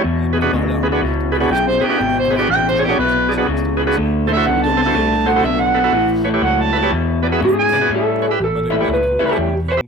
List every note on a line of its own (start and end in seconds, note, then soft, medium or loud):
0.03 0.31 E2 medium
0.03 0.51 E2 medium
0.03 0.31 B2 medium
0.33 0.51 E2 medium
0.33 0.51 B2 medium
0.33 0.38 G#4 medium
0.33 0.38 B4 loud
0.42 0.52 D4 medium
0.42 0.52 F#4 medium
0.42 0.52 G#4 medium
0.42 0.52 B4 medium
0.53 1.00 D2 loud
0.53 0.81 E2 medium
0.53 0.81 C#3 loud
0.83 1.00 E2 medium
0.83 1.00 C#3 medium
0.83 0.88 G#4 medium
0.83 0.88 B4 loud
0.92 1.01 D4 medium
0.92 1.01 F#4 medium
0.92 1.01 G#4 medium
0.92 1.01 B4 medium
1.02 1.49 C#2 medium
1.02 1.30 E2 medium
1.02 1.30 B2 medium
1.32 1.49 E2 medium
1.32 1.49 B2 medium
1.32 1.37 G#4 medium
1.32 1.37 B4 loud
1.40 1.50 D4 medium
1.40 1.50 F#4 medium
1.40 1.50 G#4 medium
1.40 1.50 B4 medium
1.50 1.80 B1 medium
1.50 1.79 E2 medium
1.50 1.79 C#3 loud
1.50 1.67 G5 loud
1.67 1.86 C5 loud
1.81 1.98 E2 medium
1.81 1.98 C#3 medium
1.81 2.03 G4 medium
1.81 1.86 G#4 medium
1.81 1.86 B4 medium
1.89 1.99 D4 medium
1.89 1.99 F#4 medium
1.89 1.99 G#4 medium
1.89 1.99 B4 medium
1.99 2.48 G#1 medium
1.99 2.28 E2 medium
1.99 2.28 B2 medium
1.99 2.16 G5 medium
2.19 2.33 C5 medium
2.30 2.47 E2 medium
2.30 2.48 B2 medium
2.30 2.35 G#4 medium
2.30 2.35 B4 medium
2.36 2.48 D4 medium
2.36 2.48 F#4 medium
2.36 2.50 G4 medium
2.36 2.48 G#4 medium
2.36 2.48 B4 medium
2.49 2.97 A1 medium
2.49 2.77 E2 medium
2.49 2.77 C#3 loud
2.49 2.65 G5 loud
2.68 2.83 C5 medium
2.79 2.97 E2 medium
2.79 2.97 C#3 medium
2.79 2.84 G#4 medium
2.79 2.84 C#5 medium
2.84 2.98 G4 medium
2.88 2.98 D4 medium
2.88 2.98 F#4 medium
2.88 2.98 G#4 medium
2.88 2.98 C#5 medium
2.99 3.46 B1 medium
2.99 3.27 E2 medium
2.99 3.27 B2 loud
2.99 3.29 B4 loud
3.29 3.46 E2 medium
3.29 3.46 B2 medium
3.29 3.34 G#4 medium
3.29 3.34 D5 medium
3.38 3.47 D4 medium
3.38 3.47 F#4 medium
3.38 3.47 G#4 medium
3.38 3.47 B4 medium
3.47 3.96 C#2 medium
3.47 3.75 E2 medium
3.47 3.76 C#3 loud
3.77 3.95 E2 medium
3.77 3.95 C#3 medium
3.77 3.82 G#4 medium
3.77 3.82 B4 medium
3.87 3.96 D4 medium
3.87 3.96 F#4 medium
3.87 3.96 G#4 medium
3.87 3.96 B4 medium
3.97 4.45 D2 medium
3.97 4.25 D3 medium
3.97 4.25 A3 medium
4.27 4.44 D3 medium
4.27 4.44 A3 medium
4.27 4.32 A4 medium
4.27 4.32 C5 medium
4.33 4.46 E4 medium
4.33 4.46 F#4 medium
4.33 4.46 C5 medium
4.33 4.49 E5 loud
4.37 4.46 A4 medium
4.46 4.94 C2 loud
4.46 4.74 D3 medium
4.46 4.74 B3 loud
4.46 4.62 F#5 medium
4.63 5.29 A5 loud
4.77 4.93 D3 medium
4.77 4.93 B3 medium
4.77 4.81 A4 medium
4.77 4.81 C5 medium
4.86 4.95 E4 medium
4.86 4.95 F#4 medium
4.86 4.95 A4 medium
4.86 4.95 C5 medium
4.95 5.43 C2 medium
4.95 5.23 D3 medium
4.95 5.23 A3 loud
5.26 5.42 D3 medium
5.26 5.42 A3 medium
5.26 5.30 A4 medium
5.26 5.31 C5 medium
5.26 5.44 F#5 loud
5.36 5.44 E4 medium
5.36 5.44 F#4 medium
5.36 5.44 A4 medium
5.36 5.44 C5 medium
5.43 5.91 B1 medium
5.43 5.72 D3 medium
5.43 5.72 B3 loud
5.43 5.62 E5 loud
5.60 6.08 F#5 loud
5.74 5.92 D3 medium
5.74 5.92 B3 medium
5.74 5.79 A4 medium
5.74 5.79 B4 medium
5.84 5.93 E4 medium
5.84 5.93 F#4 medium
5.84 5.93 A4 medium
5.84 5.93 B4 medium
5.93 6.41 A1 medium
5.93 6.21 A2 medium
5.93 6.22 E3 loud
6.24 6.40 A2 medium
6.24 6.40 E3 medium
6.24 6.29 B4 medium
6.24 6.29 C#5 loud
6.34 6.42 E4 medium
6.34 6.42 G4 medium
6.34 6.42 B4 medium
6.34 6.42 C#5 medium
6.42 6.90 C#2 loud
6.42 6.70 A2 medium
6.42 6.71 F#3 medium
6.42 6.63 F#5 loud
6.61 6.92 A5 loud
6.73 6.90 A2 medium
6.73 6.90 F#3 medium
6.73 6.78 B4 medium
6.73 6.77 E5 medium
6.82 6.91 E4 medium
6.82 6.91 G4 medium
6.82 6.91 B4 medium
6.82 6.91 C#5 medium
6.90 7.19 E2 medium
6.90 7.39 E2 medium
6.90 7.19 B2 loud
7.22 7.38 E2 medium
7.22 7.39 B2 medium
7.22 7.27 B4 medium
7.22 7.27 D5 medium
7.32 7.41 F#4 medium
7.32 7.41 G#4 medium
7.32 7.41 B4 medium
7.32 7.41 E5 medium
7.40 7.68 E2 loud
7.40 7.89 G#2 medium
7.40 7.69 C#3 loud
7.45 7.88 G#4 medium
7.59 7.90 G#5 loud
7.72 7.88 E2 medium
7.72 7.88 C#3 medium
7.72 7.77 B4 medium
7.72 7.77 D5 medium
7.81 7.90 F#4 medium
7.81 7.90 G#4 medium
7.81 7.90 B4 medium
7.81 7.90 D5 medium
7.90 8.37 A2 medium
7.90 8.26 A2 medium
7.90 8.27 G3 medium
7.90 8.27 C#4 medium
7.90 8.27 E4 medium
7.96 8.43 A4 medium
8.22 8.26 B4 medium
8.22 8.26 C#5 medium
8.31 8.39 E4 medium
8.31 8.39 G4 medium
8.31 8.40 B4 medium
8.31 8.39 E5 medium
8.40 8.87 A1 loud
8.44 8.92 A4 medium
8.70 8.98 A2 medium
8.70 8.98 G3 medium
8.70 8.98 C#4 medium
8.70 8.97 E4 medium
8.70 8.76 B4 medium
8.70 8.75 E5 medium
8.80 8.89 E4 medium
8.80 8.89 G4 medium
8.80 8.89 B4 medium
8.80 8.89 C#5 medium
8.88 9.17 C#2 medium
8.93 9.24 B4 medium
9.19 9.47 A2 medium
9.19 9.47 G3 medium
9.19 9.47 C#4 medium
9.19 9.47 E4 medium
9.19 9.24 B4 medium
9.19 9.24 C#5 medium
9.26 9.38 E4 medium
9.26 9.54 G4 medium
9.26 9.38 G4 medium
9.26 9.38 B4 medium
9.26 9.38 C#5 medium
9.38 9.81 E2 medium
9.68 9.73 B4 medium
9.68 9.81 C5 medium
9.68 9.73 C#5 medium
9.77 9.81 E4 medium
9.77 9.81 G4 soft
9.77 9.81 B4 medium
9.77 9.81 E5 medium